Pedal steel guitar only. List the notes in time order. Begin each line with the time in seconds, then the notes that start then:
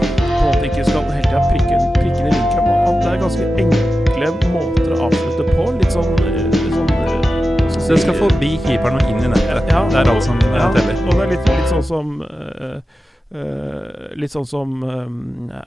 6.72 E4 G4
6.88 A4
7.06 G4 B4
7.24 B4 D5
7.43 E5
10.07 C5 E5
10.25 B4 D5
10.59 A4 C5
10.76 A4
10.95 E4 G4